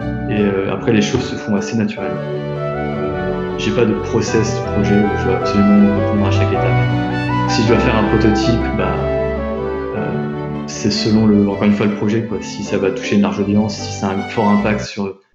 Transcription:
0.00 B1 B2 D4 D5 F#5
0.37 A1 A2 E4 A4 C#5 E5 A5
0.59 C#4
0.77 D2 D3 C#4 A4 F#5
1.17 D4 A4 F#5 A5
1.57 A4 F#5 A5
1.96 D2 D3 D4 F#4 A4 D5 F#5
2.17 F#4 A4 C#5 D5
2.35 D2 D3 D4 A4 B4 D5
2.55 F#4 A4 D5 E5
2.74 D2 D3 D4 A4 D5 F#5
2.92 F#4 A4 D5 E5
3.12 F#1 F#2 D4 F#4 A4 D5 F#5
3.30 D4 F#4 A4 B4
3.50 F#1 F#2 F#4 A4
3.70 D4 F#4 A4
3.89 F#1 F#2 F#4 A4
4.09 D4 F#4 A4
4.27 E1 E2 G3 B3 E4 G4 B4 G5
4.46 B3 G4 D5
4.65 E1 E2 G3 E4 B4 E5
4.84 B3 G4 F#5
5.03 E1 E2 G3 E4 A4 B4 G5
5.22 B3 G4 F#5
5.40 G1 G2 G3 B3 E4 G4 B4 E5
5.59 B3 G4
5.78 G1 G2 G3 E4 B4
5.97 B3 G4 C#5
6.15 G1 G2 G3 E4 B4 D5
6.33 B3 G4 E5
6.52 B1 B2 F#3 B3 D4 F#4 B4 D5 F#5
6.72 B3 F#4
6.90 B1 B2 F#3 D4 B4
7.09 B3 F#4 A5
7.27 B1 B2 F#3 D4 B4 B5
7.47 B3 F#4 G5
7.64 C2 C3 E3 G3 C4 E4 G4 E5 A5
7.85 G3 E4
8.04 C2 C3 E3 C4 G4 A4 G5
8.23 G3 E4
8.40 C2 C3 E3 C4 G4 E5
8.60 G3 E4 F#5
8.78 C#2 C#3 G3 A3 E4 G4 A4 E5 G5
8.96 A3 C#4 G4
9.18 C#2 C#3 G3 E4 A4
9.36 A3 C#4 G4 C#5
9.55 C#2 C#3 G3 E4 G4 A4 B4
9.75 A3 C#4 G4
9.94 D2 D3 F#3 A3 D4 F#4 A4 F#5
10.14 A3 F#4
10.35 D2 D3 F#3 D4 A4
10.54 A3 F#4 C5
10.75 D2 D3 F#3 D4 D5
10.94 A3 F#4 E5
11.14 G1 G2 G3 D4 B4
11.32 D5
11.50 D3 G3 B3 D4 E5
11.88 D3 G3 B3 D4 D5
12.08 B4
12.27 D2 F#3 C4 A4
12.65 D3 C4 D4 F#4 C5
12.83 B4
13.02 D3 C4 D4 F#4 C5
13.41 G1 G2 G3 B3 D5
13.79 D3 B3 D4 G4 G5
14.17 D3 B3 D4 G4 F#5
14.36 E5
14.55 B1 B2 D5

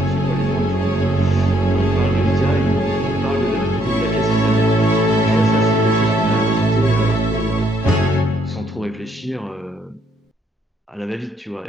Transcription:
Already playing: F#1 F#2 A3 C#4 G#4 C#5
0.00 G#4 A4 G#5
0.26 G#4 C#5 A5
0.50 G#4 A4 G#5
0.76 G#4 C#5 A5
1.01 G#4 A4 G#5
1.26 G#4 C#5 A5
1.52 G#4 A4 G#5
1.77 G#4 C#5 A5
2.02 G#4 A4 G#5
2.28 G#4 C#5 A5
2.54 G#4 A4 G#5
2.78 G#4 C#5 A5
3.04 G#4 A4 G#5
3.29 G#4 C#5 A5
3.54 G#4 A4 G#5
3.80 A1 A2 A3 C#4 E4 A4 C#5 C#6
4.06 A4 E5 A5
4.30 E4 C#5 C#6
4.56 A4 E5 A5
4.81 E4 C#5 C#6
5.07 A4 E5 A5
5.33 E4 C#5 C#6
5.58 A4 E5 A5
5.82 E4 C#5 C#6
6.08 A4 E5 A5
6.33 E4 C#5 C#6
6.58 A4 E5 A5
6.84 E4 C#5 C#6
7.09 A4 E5 A5
7.34 E4 C#5 C#6
7.60 A4 E5 A5
7.86 F#1 F#2 A3 C#4 F#4 G#4 A4 C#5 G#5

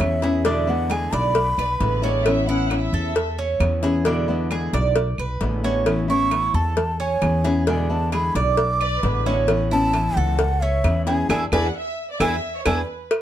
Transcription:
Already playing: C#4 E5
0.00 E2 E3 B3 C#4 E4, cowbell, claves
0.22 B3 C#4 E4 G#4, cowbell
0.44 B2 D3 G#3 B3 D4 E4 E5, cowbell
0.67 D3 G#3 B3 E4 F#5
0.90 D3 G#3 B3 E4 G#4 G#5, cowbell, claves
1.13 B1 D5 B5, cowbell
1.35 muted nylon-string guitar stroke, cowbell
1.58 B1 B4 D5, claves
1.80 A1 D3 G#3 B3 E4 B4, cowbell
2.02 D3 G#3 B3 C#4 E4 D5
2.25 E3 B3 C#4 E4 E5, cowbell, claves
2.47 B3 C#4 E4 F#5
2.70 E3 B3 C#4 E4 E5, cowbell, claves
2.93 E2 A4
3.15 muted nylon-string guitar stroke, cowbell
3.39 C#4
3.60 E2 E3 B3 C#4 E4, cowbell, claves
3.83 B3 C#4 E4 G#4, cowbell
4.05 B2 D3 G#3 B3 D4 E4, cowbell
4.28 D3 G#3 B3 E4
4.51 D3 G#3 B3 E4 G#4, cowbell, claves
4.73 B1 D5, cowbell
4.96 muted nylon-string guitar stroke, cowbell
5.18 B1 B4, claves
5.41 A1 D3 G#3 B3 E4, cowbell
5.64 D3 G#3 B3 C#4 E4
5.86 E3 B3 C#4 E4, cowbell, claves
6.08 B3 C#4 E4 C#6
6.31 E3 B3 C#4 E4, cowbell, claves
6.54 E2 A4 A5
6.77 muted nylon-string guitar stroke, cowbell
7.00 C#4 G#5
7.22 E2 E3 B3 C#4 E4, cowbell, claves
7.44 B3 C#4 E4 G#4, cowbell
7.67 B2 D3 G#3 B3 D4 E4 G#5, cowbell
7.90 D3 G#3 B3 E4 A5
8.12 D3 G#3 B3 E4 G#4 B5, cowbell, claves
8.35 B1 D5 D6, cowbell
8.57 muted nylon-string guitar stroke, cowbell
8.81 B4 D5, claves
9.03 A1 D3 G#3 B3 E4 B4, cowbell
9.26 D3 G#3 B3 C#4 E4
9.48 E3 B3 C#4 E4, cowbell, claves
9.71 B3 C#4 E4 A5
9.93 E3 B3 C#4 E4, cowbell, claves
10.16 C#2 A4 F#5
10.39 muted nylon-string guitar stroke, cowbell
10.61 C#4 E5
10.84 E2 E3 B3 C#4 E4, cowbell, claves
11.06 B3 C#4 E4 G#4 G#5, cowbell
11.29 E2 B3 D4 E4 G#4 B4 G#5, cowbell, claves
11.52 E2 B3 D4 E4 G#4 B4 D5 G#5, cowbell, claves
11.64 F#5
11.75 E5
12.11 D5
12.20 E2 B3 D4 E4 G#4 B4 E5 G#5, cowbell, claves
12.55 C#5
12.66 E2 B3 D4 E4 G#4 B4 G#5, cowbell, claves
13.11 cowbell, claves

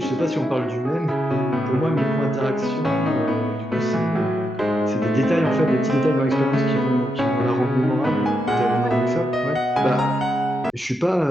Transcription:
Already playing: G#2 C#4 G#4
0.19 D#4
0.42 E4
0.62 F#4
0.85 G#4
1.08 C#3 E4 G#4
1.30 B2 C#4
1.52 A2 B3
1.74 B2
1.97 C#3 A3
2.41 G#3
2.62 B3
2.85 A2 C#4 C#5
3.06 D#4
3.28 B3
3.72 B2 A3 B4
3.93 E3
4.15 A2 F#3
4.59 G#2 G#3 C5
5.02 A3
5.23 C4
5.45 C3 G#3 D#5
5.68 A3
5.90 C4
6.32 C#3 C#4
6.53 A3
6.76 B3
7.19 A2 C#4 C#5
7.40 B2
7.61 C#3
7.83 D#3
8.04 G#2 B3 B4
8.26 A#3 G#5
8.47 A#2 G#3 F#5
8.69 A#3
8.91 B2 B3 E5
9.33 D#5
9.55 F#5
9.76 C#3 G#3 G#5
9.99 A#5
10.21 F#5
10.64 C#3 A#3 E5

